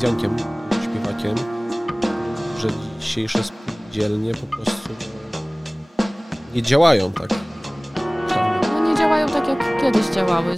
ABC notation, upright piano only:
X:1
M:4/4
L:1/8
Q:"Swing 16ths" 1/4=91
K:Ebm
V:1 name="Upright piano" clef=bass
[B,,E,] B,, B,2 B,, B,, E,2 | z8 | z8 | B,, B,, B,2 B,, B,, E,2 |]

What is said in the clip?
Jankiem, e, śpiewakiem, no, który mówi, że dzisiejsze spółdzielnie po prostu no, nie działają tak, e, tak naprawdę. No nie działają tak, jak kiedyś działały,